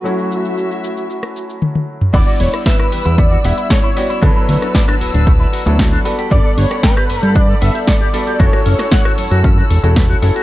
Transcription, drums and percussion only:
0.06 shaker soft
0.19 shaker soft
0.32 shaker medium
0.45 shaker soft
0.58 shaker soft
0.71 shaker soft
0.84 shaker medium
0.97 shaker soft
1.10 shaker soft
1.23 cross-stick medium
1.23 shaker soft
1.36 shaker medium
1.50 shaker soft
1.62 high tom medium
1.75 high tom medium
2.01 mid tom medium
2.14 kick loud
2.14 closed hi-hat medium
2.14 crash loud
2.14 shaker soft
2.28 shaker soft
2.40 open hi-hat loud
2.40 shaker medium
2.54 cross-stick medium
2.54 closed hi-hat medium
2.54 shaker soft
2.66 kick loud
2.66 snare loud
2.66 closed hi-hat medium
2.66 shaker soft
2.79 cross-stick medium
2.79 shaker soft
2.92 open hi-hat loud
2.92 shaker medium
3.06 closed hi-hat medium
3.06 shaker soft
3.18 kick loud
3.18 closed hi-hat medium
3.18 shaker soft
3.32 shaker soft
3.44 open hi-hat loud
3.44 shaker medium
3.58 closed hi-hat medium
3.58 shaker soft
3.70 kick loud
3.70 snare loud
3.70 closed hi-hat medium
3.70 shaker soft
3.85 shaker soft
3.97 open hi-hat loud
3.97 shaker medium
4.10 closed hi-hat medium
4.10 shaker soft
4.22 kick loud
4.22 closed hi-hat medium
4.22 shaker soft
4.37 shaker soft
4.49 open hi-hat loud
4.49 shaker medium
4.62 cross-stick medium
4.62 closed hi-hat medium
4.62 shaker soft
4.75 kick loud
4.75 snare loud
4.75 closed hi-hat medium
4.75 shaker soft
4.89 cross-stick medium
4.89 shaker soft
5.01 open hi-hat loud
5.01 shaker medium
5.14 closed hi-hat medium
5.14 shaker soft
5.27 kick loud
5.27 closed hi-hat medium
5.27 shaker soft
5.41 shaker soft
5.53 open hi-hat loud
5.53 shaker medium
5.67 closed hi-hat medium
5.67 shaker soft
5.79 kick loud
5.79 snare loud
5.79 closed hi-hat medium
5.79 shaker soft
5.93 shaker soft
6.05 open hi-hat loud
6.05 shaker medium
6.19 closed hi-hat medium
6.19 shaker soft
6.31 kick loud
6.31 closed hi-hat medium
6.31 shaker soft
6.46 shaker soft
6.58 open hi-hat loud
6.58 shaker medium
6.71 cross-stick medium
6.71 closed hi-hat medium
6.71 shaker soft
6.83 kick loud
6.83 snare loud
6.83 closed hi-hat medium
6.83 shaker soft
6.97 cross-stick medium
6.97 shaker soft
7.10 open hi-hat loud
7.10 shaker medium
7.23 closed hi-hat medium
7.23 shaker soft
7.36 kick loud
7.36 closed hi-hat medium
7.36 shaker soft
7.50 shaker soft
7.62 open hi-hat loud
7.62 shaker medium
7.75 closed hi-hat medium
7.75 shaker soft
7.88 kick loud
7.88 snare loud
7.88 closed hi-hat medium
7.88 shaker soft
8.02 shaker soft
8.14 open hi-hat loud
8.14 shaker medium
8.27 closed hi-hat medium
8.27 shaker soft
8.40 kick loud
8.40 closed hi-hat medium
8.40 shaker soft
8.53 cross-stick medium
8.53 shaker soft
8.66 open hi-hat loud
8.66 shaker medium
8.79 cross-stick medium
8.79 snare soft
8.79 closed hi-hat soft
8.79 shaker soft
8.92 kick loud
8.92 snare loud
8.92 closed hi-hat medium
8.92 shaker soft
9.05 cross-stick medium
9.05 shaker soft
9.18 open hi-hat loud
9.18 shaker medium
9.31 closed hi-hat medium
9.31 shaker soft
9.44 kick loud
9.44 closed hi-hat medium
9.44 shaker soft
9.58 shaker soft
9.70 open hi-hat loud
9.70 shaker medium
9.84 closed hi-hat soft
9.84 shaker soft
9.96 kick loud
9.96 snare loud
9.96 open hi-hat medium
9.96 shaker soft
10.11 shaker soft
10.22 open hi-hat loud
10.22 shaker medium
10.36 closed hi-hat medium
10.36 shaker soft

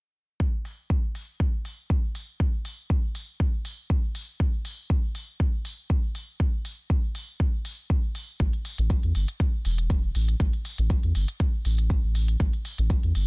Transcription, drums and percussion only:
0.40 kick loud
0.65 open hi-hat medium
0.90 kick loud
1.15 open hi-hat medium
1.40 kick loud
1.65 open hi-hat medium
1.90 kick loud
2.15 open hi-hat medium
2.40 kick loud
2.65 open hi-hat medium
2.90 kick loud
3.15 open hi-hat medium
3.40 kick loud
3.65 open hi-hat medium
3.90 kick loud
4.15 open hi-hat medium
4.40 kick loud
4.65 open hi-hat medium
4.90 kick loud
5.15 open hi-hat medium
5.40 kick loud
5.65 open hi-hat medium
5.90 kick loud
6.15 open hi-hat medium
6.40 kick loud
6.65 open hi-hat medium
6.90 kick loud
7.15 open hi-hat medium
7.40 kick loud
7.65 open hi-hat medium
7.90 kick loud
8.15 open hi-hat medium
8.40 kick loud
8.40 closed hi-hat soft
8.53 closed hi-hat soft
8.65 open hi-hat medium
8.78 closed hi-hat soft
8.90 kick loud
8.90 closed hi-hat medium
9.03 closed hi-hat soft
9.15 open hi-hat medium
9.28 closed hi-hat soft
9.40 kick loud
9.40 closed hi-hat soft
9.65 open hi-hat medium
9.78 closed hi-hat soft
9.90 kick loud
9.90 closed hi-hat soft
10.15 open hi-hat medium
10.28 closed hi-hat soft
10.40 kick loud
10.40 closed hi-hat soft
10.53 closed hi-hat soft
10.65 open hi-hat medium
10.78 closed hi-hat soft
10.90 kick loud
10.90 closed hi-hat medium
11.03 closed hi-hat soft
11.15 open hi-hat medium
11.28 closed hi-hat soft
11.40 kick loud
11.40 closed hi-hat medium
11.65 open hi-hat medium
11.78 closed hi-hat soft
11.90 kick loud
11.90 closed hi-hat soft
12.15 open hi-hat medium
12.28 closed hi-hat soft
12.40 kick loud
12.40 closed hi-hat soft
12.53 closed hi-hat soft
12.65 open hi-hat medium
12.78 closed hi-hat soft
12.90 kick loud
12.90 closed hi-hat medium
13.03 closed hi-hat soft
13.15 open hi-hat medium

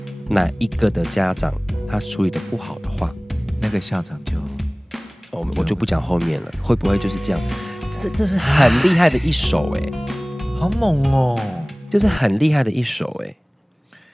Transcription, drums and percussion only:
0.07 closed hi-hat medium
0.40 kick medium
0.40 closed hi-hat medium
0.72 kick loud
0.72 closed hi-hat medium
1.04 snare loud
1.04 clap medium
1.04 closed hi-hat medium
1.37 closed hi-hat medium
1.69 kick loud
1.69 closed hi-hat medium
2.01 closed hi-hat medium
2.33 snare loud
2.33 clap medium
2.33 closed hi-hat loud
2.65 closed hi-hat medium
2.98 kick medium
2.98 closed hi-hat medium
3.30 kick loud
3.30 closed hi-hat medium
3.49 kick loud
3.62 snare loud
3.62 clap loud
3.62 closed hi-hat medium
3.95 closed hi-hat medium
4.27 kick loud
4.27 closed hi-hat medium
4.46 snare soft
4.59 kick medium
4.59 closed hi-hat medium
4.91 snare loud
4.91 clap medium
4.91 closed hi-hat loud
5.10 closed hi-hat medium
5.23 closed hi-hat medium
5.56 kick medium
5.56 closed hi-hat medium
5.88 kick loud
5.88 closed hi-hat medium
6.20 snare loud
6.20 clap medium
6.20 closed hi-hat medium
6.53 closed hi-hat medium
6.85 kick loud
6.85 closed hi-hat medium
6.85 crash loud
7.17 closed hi-hat medium
7.49 snare loud
7.49 clap medium
7.49 closed hi-hat loud
7.81 closed hi-hat medium
8.14 kick medium
8.14 closed hi-hat medium
8.46 kick loud
8.46 closed hi-hat medium
8.65 kick loud
8.78 snare loud
8.78 clap medium
8.78 closed hi-hat medium
9.11 closed hi-hat loud
9.43 kick loud
9.43 closed hi-hat medium
9.75 kick medium
9.75 closed hi-hat medium
10.07 snare loud
10.07 clap medium
10.07 closed hi-hat loud
10.39 closed hi-hat medium
10.72 kick medium
10.72 closed hi-hat medium
11.04 kick loud
11.04 closed hi-hat medium
11.36 snare loud
11.36 clap loud
11.36 closed hi-hat medium
11.69 closed hi-hat medium
12.01 kick loud
12.01 closed hi-hat medium

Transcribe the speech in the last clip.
哪一个的家长他处理的不好的话，那个校长就。我我就不讲后面了，会不会就是这样？这是这是很厉害的一手哎，好猛哦！就是很厉害的一手哎，